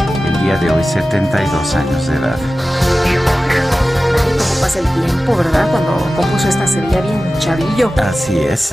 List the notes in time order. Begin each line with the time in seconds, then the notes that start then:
0.00 C3 G3 G5
0.07 A4 G5
0.13 G3 G4
0.27 G4
0.34 F3 F4
0.61 D4
0.67 C3 D#3 D#4 D#5
1.37 D3 D4 D5
1.71 C3 C#3 C4 C5
1.80 C4
1.87 C3 C4
1.94 C4
2.02 C4
2.09 C4
2.16 C4
2.24 C4
2.33 C4
2.42 C3
3.11 C3
3.80 C3
4.84 C3
5.52 C3 D#3 D#4 D#5
6.20 C3 G3 G4 G5
6.83 F5
6.91 C3 D#3 D#4 D#5
7.61 D4 D5
7.96 C3 C4 C5
8.04 C4
8.12 C4
8.19 C4
8.26 C4
8.35 C4
8.42 C4
8.50 C4